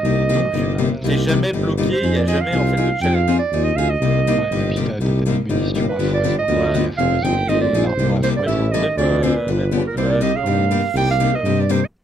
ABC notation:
X:1
M:4/4
L:1/8
Q:"Swing" 1/4=242
K:Cm
V:1 name="Clarinet"
e6- e z | z6 z c- | c d e f4- f | g f2 d2 e f e- |
e6- e z | z6 z =B- | =B d2 e4 z | f2 g2 e d2 c- |
c z c d =e2 _e2 | d2 c =B4 _B | c d e f4- f | g f2 e2 d c e |]
V:2 name="Steel-string acoustic guitar"
[C,G,B,EG] z [C,G,B,EG] z [C,G,B,EG] z [C,G,B,EG] z | [C,G,B,EG] z [C,G,B,EG] z [C,G,B,EG] z [C,G,B,EG] z | [F,CEA] z [F,CEA] z [F,CEA] z [F,CEA] z | [F,CEA] z [F,CEA] z [F,CEA] z [F,CEA] z |
[C,G,B,EG] z [C,G,B,EG] z [C,G,B,EG] z [C,G,B,EG] z | [C,G,B,EG] z [C,G,B,EG] z [C,G,B,EG] z [C,G,B,EG] z | [D,F,=B,DG] z [D,F,B,DG] z [D,F,B,DG] z [D,F,B,DG] z | [F,CEA] z [F,CEA] z [F,CEA] z [F,CEA] z |
[C,G,B,EG] z [C,G,B,EG] z [=E,G,^C=E=A] z [E,G,CEA] z | [D,F,CDA] z [D,F,CDA] z [D,F,=B,DG] z [D,F,B,DG] z | [C,G,B,EG] z [C,G,B,EG] z [C,G,B,EG] z [C,G,B,EG] z | [C,G,B,EG] z [C,G,B,EG] z [C,G,B,EG] z [C,G,B,EG] z |]
V:3 name="Tuba" clef=bass
C,,4 G,,,4 | C,,4 G,,,4 | F,,4 C,,4 | F,,4 E,,2 D,,2 |
C,,4 G,,,4 | C,,4 G,,,4 | G,,,4 D,,4 | F,,,2 G,,,2 A,,,2 B,,,2 |
C,,4 =A,,,4 | D,,4 G,,,4 | C,,4 G,,4 | C,,4 G,,4 |]